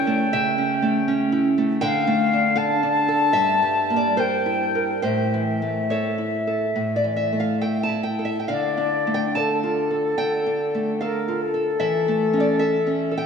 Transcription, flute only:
Already playing: G5
1.85 F5
2.58 A5
4.20 G5
5.05 E5
8.50 D5
9.38 A4
11.04 A#4
11.42 A4

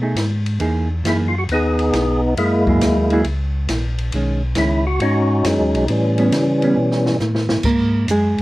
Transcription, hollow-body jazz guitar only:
0.02 A3 D#4 G#4
0.60 E3 A#3 D#4 G#4
1.05 E3 A#3 D#4 G#4
2.67 F#3 A#3 E4 G#4
3.12 F#3 A#3 E4 G#4
4.14 D#3 G#3 C#4
4.56 D#3 G#3 C#4
6.18 G3 B3 C#4
6.63 G3 B3 C#4
7.65 A#3 A#4
8.11 G#3 G#4

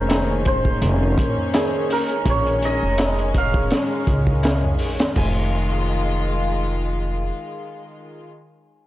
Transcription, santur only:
Already playing: G#4 A#4 C5
0.47 C5
1.55 G#4
1.92 A#4
2.30 C#5
2.65 D#5
3.38 F5
5.17 G#5

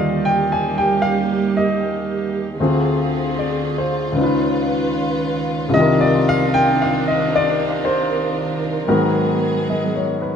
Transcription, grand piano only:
Already playing: D#2 D3 D#3 F4 G4 D5 D#5 F5
0.25 G5
0.52 G#5
0.78 G5
1.02 F5
1.57 D#5
2.60 D2 D3 C4 F4 G#4
3.39 D5
3.78 C5
4.12 C#2 C#3
4.17 D#4 F4
4.23 B4
5.69 C2 C3
5.74 D#3 D4 F4 D#5
5.80 A#4
6.01 D5
6.29 F5
6.54 G5
6.82 F5
7.08 D#5
7.36 D5
7.85 C5
8.88 G#2 D#3 B3 F#4 A#4
9.70 D#5
9.95 C#5
10.22 B4

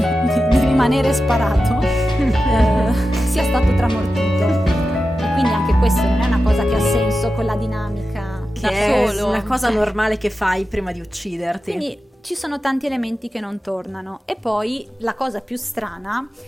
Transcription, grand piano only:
0.04 F#5
0.28 D#5
0.55 E5
0.81 A4
1.07 C#5
1.32 E5
1.55 F5
1.59 F#5
2.35 A5
4.42 E5
4.71 D5
4.95 E5
5.22 G#5
5.45 B5
5.74 A5
5.98 E5

